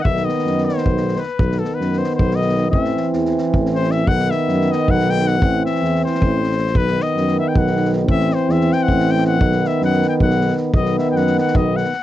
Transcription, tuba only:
\new Staff \with { instrumentName = "Tuba" } { \clef bass \time 7/8 \tempo 4 = 157 b,,4 fis,4 b,,4. | b,,4 fis,4 b,,4. | a,,4 e,4 a,,4. | b,,4 fis,4 b,,4. |
a,,4 e,4 a,,4. | b,,4 fis,4 b,,4. | a,,4 e,4 a,,4. | b,,4 fis,4 b,,4. |
b,,4 fis,4 b,,4. | }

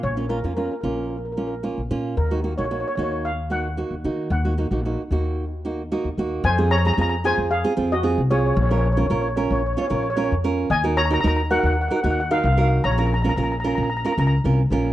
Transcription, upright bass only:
\new Staff \with { instrumentName = "Upright bass" } { \clef bass \time 4/4 \key bes \minor \tempo 4 = 112 bes,,8. f,8 r16 bes,,4.~ bes,,16 bes,,16 bes,8 | ees,8. bes,,8 r16 ees,4.~ ees,16 ees,16 ees8 | ees,8. bes,,8 r16 ees,4.~ ees,16 ees,16 ees,8 | f,4 f,8. f,8 r16 f,8. c,8. |
bes,,4 bes,,8. bes,,8 r16 bes,,8. f,8. | ees,4 ees,8. ees,8 r16 ees,8. c,8. | bes,,4 bes,,8. bes,,8 r16 des,8 c,8 bes,,8 | }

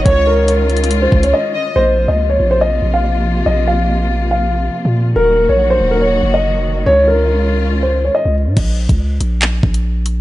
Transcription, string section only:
\new Staff \with { instrumentName = "String section" } { \time 4/4 \key bes \minor \tempo 4 = 141 << { <aes des' f'>1 | <f bes f'>1~ | <f bes f'>1 | <ges bes ges'>1 |
<aes des' f'>1 | r1 | } \\ { ees1 | c1~ | c1 | ees1~ |
ees1 | r1 | } >> }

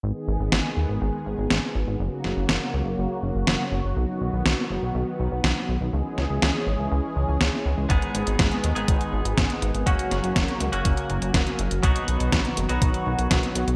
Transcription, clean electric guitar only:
\new Staff \with { instrumentName = "Clean electric guitar" } { \time 4/4 \key gis \minor \tempo 4 = 122 r1 | r1 | r1 | r1 |
<gis, gis b dis' gis'>4.~ <gis, gis b dis' gis'>16 <gis, gis b dis' gis'>2~ <gis, gis b dis' gis'>16 | <fis ais cis' fis'>4.~ <fis ais cis' fis'>16 <fis ais cis' fis'>2~ <fis ais cis' fis'>16 | <b, fis b dis' fis'>4.~ <b, fis b dis' fis'>16 <b, fis b dis' fis'>2~ <b, fis b dis' fis'>16 | }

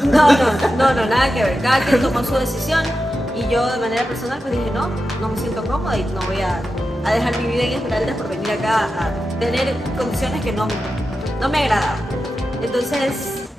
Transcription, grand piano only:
\new Staff \with { instrumentName = "Grand piano" } { \time 4/4 \key a \minor \tempo 4 = 107 <g e' fis' d''>4. <g e' fis' e''>8 <g e' fis' e''>4~ <g e' fis' e''>16 <g e' fis' d''>8. | <a c' g' b'>4. <a c' g' c''>8 <a c' g' c''>4. r8 | <g bes f' a'>4. <g bes f' bes'>8 <g bes f' bes'>2 | <f d' e' c''>4. <f d' e' d''>8 <f d' e' d''>2 |
<g e' d'' fis''>4. <g e' fis' e''>8 <g e' e'' fis''>2 | <a c' g' b'>4. <a c' g' c''>8 <a c' g' c''>4. r8 | }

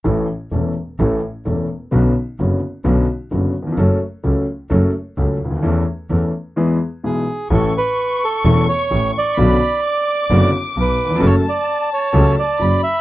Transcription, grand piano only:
\new Staff \with { instrumentName = "Grand piano" } { \clef bass \time 4/4 \key a \major \tempo 4 = 129 <a,, a, e a cis' a'>8 r8 <e,, e, e a cis' a'>8 r8 <a,, a, e a cis' a'>8 r8 <e,, e, e a cis' a'>8 r8 | <b,, b, d b cis' fis'>8 r8 <fis,, fis, d b cis' fis'>8 r8 <b,, b, d b cis' fis'>8 r8 <fis,, fis, d b cis' fis'>8 r32 dis,32 e,32 f,32 | <fis, fis a cis' a'>8 r8 <cis, cis fis a cis' a'>8 r8 <fis, fis a cis' a'>8 r8 <cis, cis fis a cis' a'>8 r32 cis,32 d,32 dis,32 | <e, e a cis' a'>8 r8 <e, e a cis' a'>8 r8 <e, e gis b gis'>8 r8 <b,, b, e gis b gis'>8 r8 |
<a,, a, e a cis' a'>8 r4. <e,, e, e a cis' a'>8 r8 <a,, a,>8 r8 | <b,, b, d b cis' fis'>8 r4. <fis,, fis, d b cis' fis'>8 r8 <b,, b,>8 r32 dis,32 e,32 f,32 | <fis, fis a cis' a'>8 r4. <cis, cis fis a cis' a'>8 r8 <fis, fis>8 r8 | }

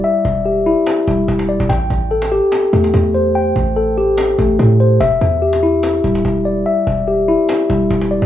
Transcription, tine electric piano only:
\new Staff \with { instrumentName = "Tine electric piano" } { \time 4/4 \key a \minor \tempo 4 = 145 <g e' d'' e''>4 g'8 e'4 g4 d''8 | g''4 a'8 g'4 a4 c''8 | g''4 a'8 g'4 a4 c''8 | e''4 g'8 e'4 g4 d''8 |
e''4 g'8 e'4 g4 d''8 | }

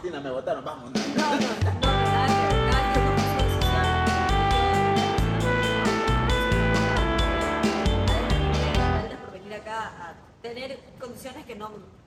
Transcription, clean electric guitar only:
\new Staff \with { instrumentName = "Clean electric guitar" } { \time 4/4 \key g \major \tempo 4 = 135 r1 | b'8 a'8 g'8 a'8 b'8 g'4 a'8 | b'8 a'8 g'8 a'8 b'8 g'8 a'4 | b'8 a'8 g'8 a'8 b'8 g'4 a'8 |
b'8 a'8 g'8 a'8 b'8 g'8 a'8 g'8 | r1 | }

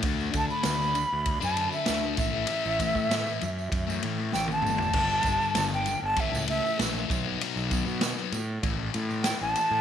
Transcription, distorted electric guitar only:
\new Staff \with { instrumentName = "Distorted electric guitar" } { \clef bass \time 4/4 \key a \dorian \tempo 4 = 98 <d a d'>8 <d a d'>8 <d a d'>16 <a d'>8. r16 <a d'>16 <d a d'>16 <a d'>16 <d a d'>16 <a d'>16 <a, e a>16 <e a>16 | <a, e a>8 <a, e a>8 <a, e a>16 <e a>8. r16 <e a>16 <a, e a>16 <e a>16 <a, e a>16 <e a>16 <a, e a>16 <e a>16 | <g, d g>8 <g, d g>8 <g, d g>16 <d g>8. <a, e a>16 <e a>16 <a, e a>16 <e a>16 <a, e a>16 <e a>16 <b, fis b>16 <fis b>16 | <b, fis b>8 <b, fis b>8 <b, fis b>16 <fis b>8. <a, e a>16 <e a>16 <a, e a>16 <e a>16 <a, e a>16 <e a>16 <a, e a>16 <e a>16 | }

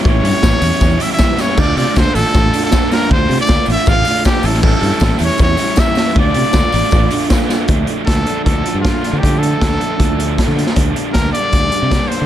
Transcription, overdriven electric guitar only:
\new Staff \with { instrumentName = "Overdriven electric guitar" } { \time 4/4 \key d \minor \tempo 4 = 157 <a, e g cis' e'>8 <a, e g cis' e'>8 <a, e g cis' e'>8 <a, e g cis' e'>8 <a, e g cis' e'>8 <a, e g cis' e'>8 <a, e g cis' e'>8 <a, e g cis' e'>8 | <d a d' f'>8 <d a d' f'>8 <d a d' f'>8 <d a d' f'>8 <d a d' f'>8 <d a d' f'>8 <d a d' f'>8 <d a d' f'>8 | <d a d' f'>8 <d a d' f'>8 <d a d' f'>8 <d a d' f'>8 <d a d' f'>8 <d a d' f'>8 <d a d' f'>8 <a, e g cis' e'>8 | <a, e g cis' e'>8 <a, e g cis' e'>8 <a, e g cis' e'>8 <a, e g cis' e'>8 <a, e g cis' e'>8 <a, e g cis' e'>8 <a, e g cis' e'>8 <a, e g cis' e'>8 |
<d a d' f'>8 <d a d' f'>8 <d a d' f'>8 <d a d' f'>8 <d a d' f'>8 <d a d' f'>8 <d a d' f'>8 <d a d' f'>8 | <d f a d'>8 <f a d'>8 <d f a d'>8 <d f a d'>8 <d f a d'>8 <d f a d'>8 <d f a d'>8 <f a d'>8 | <d f a d'>8 <f a d'>8 <d f a d'>8 <d f a d'>8 <d f a d'>8 <d f a d'>8 <d f a d'>8 <f a d'>8 | <d g bes d'>8 <g bes d'>8 <d g bes d'>8 <d g bes d'>8 <d g bes d'>8 <d g bes d'>8 <d g bes d'>8 <g bes d'>8 | }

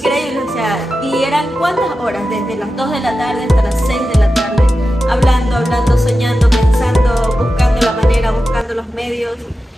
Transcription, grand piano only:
\new Staff \with { instrumentName = "Grand piano" } { \time 4/4 \key a \minor \tempo 4 = 139 <b' b''>8. <c'' c'''>16 <d'' d'''>4 <e'' e'''>8 <b' b''>4 <c'' c'''>8 | <b' b''>2. <a' a''>8 <a' a''>8 | <b' b''>8. <c'' c'''>16 <d'' d'''>4 <e'' e'''>8 <b' b''>4 <c'' c'''>8 | <b' b''>2. <a' a''>8 <a' a''>8 |
<b' b''>8. <c'' c'''>16 <d'' d'''>4 <e'' e'''>8 <b' b''>4 <c'' c'''>8 | }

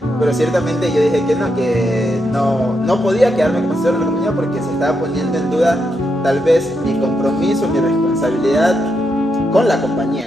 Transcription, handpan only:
<<
  \new Staff \with { instrumentName = "Handpan" } { \time 6/8 \key fis \phrygian \tempo 4. = 70 b8 fis'8 b8 fis'8 b8 fis'8 | b8 fis'8 b8 fis'8 b8 fis'8 | cis'8 r16 a'16 cis'8 fis'8 r16 cis'16 fis'8 | cis'8 r16 a'16 cis'8 fis'8 r16 cis'16 fis'8 |
cis'8 r16 a'16 cis'8 e'8 r16 cis'16 fis'8 | cis'8 r16 a'16 cis'8 e'8 r16 cis'16 fis'8 | }
  \new Staff \with { instrumentName = "Handpan" } { \clef bass \time 6/8 \key fis \phrygian b,4 b,8 fis8 r8 fis8 | b,4 b,8 a8 r8 a8 | fis4. cis4. | fis4. cis4. |
a4. e4. | a4. e4. | }
>>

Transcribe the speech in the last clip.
pero ciertamente yo dije que no, que no, no podía quedarme como asesor en la compañía porque se estaba poniendo en duda tal vez mi compromiso, mi responsabilidad con la compañía.